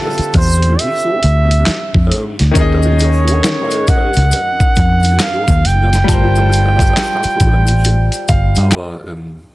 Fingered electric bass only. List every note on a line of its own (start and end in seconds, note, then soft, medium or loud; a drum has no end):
0.19 muted fingered electric bass stroke soft
0.35 0.75 E2 medium
1.24 1.64 D2 medium
1.68 muted fingered electric bass stroke soft
1.95 2.10 F2 medium
2.40 2.55 D2 medium
2.56 3.40 D#2 loud
3.89 muted fingered electric bass stroke soft
4.17 4.31 C#2 medium
4.77 5.17 F2 medium
5.48 5.63 D#2 medium
5.65 6.05 F#1 medium
6.09 6.93 G1 loud
7.25 muted fingered electric bass stroke soft
7.41 8.08 A1 medium
8.30 8.54 G1 medium
8.57 8.72 G2 medium